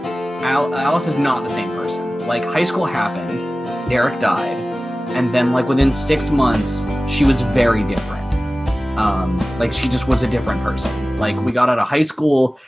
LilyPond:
<<
  \new Staff \with { instrumentName = "Twelve-string acoustic guitar" } { \time 4/4 \key g \mixolydian \tempo 4 = 84 <f c' f' a'>8 <c' f' a'>8 <f c' f' a'>8 <c' f' a'>8 <f c' f' a'>8 <c' f' a'>8 <f c' f' a'>8 <c' f' a'>8 | <f c' f' bes'>8 <c' f' bes'>8 <f c' f' bes'>8 <c' f' bes'>8 <f c' f' bes'>8 <c' f' bes'>8 <f c' f' bes'>8 <c' f' bes'>8 | <g, d g b d' g'>8 <g b d' g'>8 <g b d' g'>8 <g b d' g'>8 <g, d g b d' g'>8 <g b d' g'>8 <g b d' g'>8 <g b d' g'>8 | <c g c' e' g'>8 <c' e' g'>8 <g c' e' g'>8 <c' e' g'>8 <c g c' e' g'>8 <c' e' g'>8 <g c' e' g'>8 <c' e' g'>8 | }
  \new Staff \with { instrumentName = "Clean electric guitar" } { \clef bass \time 4/4 \key g \mixolydian f,8 c8 a8 c'8 f8 a8 f8 c'8 | f,8 c8 bes8 c'8 f8 bes8 f8 c'8 | g,8 d8 b8 d'8 g8 b8 g8 d'8 | c8 e8 g8 c'8 e8 g8 e8 c'8 | }
  \new Staff \with { instrumentName = "Fingered electric bass" } { \clef bass \time 4/4 \key g \mixolydian r1 | r1 | g,,4 g,,8 g,,8 g,,8 g,,8 g,,8 d,8 | c,8 c,8 c,8 c,8 c,8 c,8 c,8 g,8 | }
  \new DrumStaff \with { instrumentName = "Drums" } \drummode { \time 4/4 r4 r4 r4 r4 | r4 r4 r4 r4 | <hh bd>8 hh8 <hh sn>8 hh8 <hh bd>8 hh8 <hh sn>8 <hh bd>8 | <hh bd>8 hh8 <hh sn>8 hh8 <hh bd>8 hh8 <hh sn>8 hh8 | }
>>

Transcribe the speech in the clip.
Al- Alice is not the same person. Like high school happened, Derek died, and then like within six months she was very different um like she just was a different person like we got out of high school